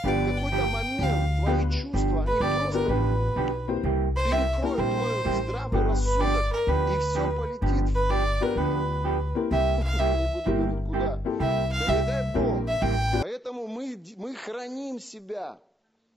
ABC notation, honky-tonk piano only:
X:1
M:4/4
L:1/8
Q:"Swing" 1/4=127
K:Gmix
V:1 name="Honky-tonk piano"
[B,DFGB] z4 z [B,DFGB] z | z3 [B,DFGB]3 z [_B,CEGc] | z3 [_B,CEG_B]3 z2 | [B,DFGB] z6 z |
z3 [B,DFGB]3 z [_B,CEG_B] | z4 [_B,CEG_B] z2 [B,CEGA] | z4 [_B,CEG_B] z2 [=B,DFG=B] |]